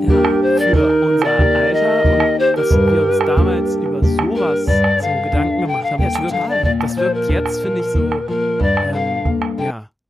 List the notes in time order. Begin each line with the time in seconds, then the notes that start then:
Already playing: G2
0.08 A#3 D4 G4 A#4, bombo low
0.25 bombo rim
0.42 G4 C5
0.57 A#4 D5, bombo rim
0.73 D#3 D#4 A#4, bombo rim, bombo low
0.89 bombo rim
1.22 A#4 D5, bombo rim
1.39 A#3 D#4 G4, bombo low
1.73 A#4 D#5
1.88 bombo rim
2.04 A#3 D#4 G4, bombo low
2.20 bombo rim
2.39 G4 C5
2.54 G4 A#4, bombo rim
2.71 G2, bombo low
2.88 bombo rim
3.21 bombo rim
3.37 A#3 D4 G4, bombo low
3.86 bombo rim
4.02 A#3 D4 G4, bombo low
4.19 bombo rim
4.36 A#4
4.67 G2 D5, bombo rim, bombo low
4.84 bombo rim
5.00 D3 F5, bombo rim
5.33 D4, bombo rim, bombo low
5.65 D3 G5
5.82 F5, bombo rim
5.98 A#3 G5, bombo low
6.15 bombo rim
6.31 D3 F5, bombo rim
6.49 D5
6.63 A#2 D5, bombo rim, bombo low
6.81 bombo rim
6.97 F3 C5, bombo rim
7.14 A#4
7.29 D4, bombo rim, bombo low
7.46 bombo rim
7.64 F3
7.80 bombo rim
7.95 A#3, bombo low
8.12 bombo rim
8.28 F3 A#4, bombo rim
8.60 G2 D5, bombo rim, bombo low
8.77 bombo rim
8.93 D3 F5, bombo rim
9.25 A#3, bombo rim, bombo low
9.42 bombo rim
9.58 D3 G5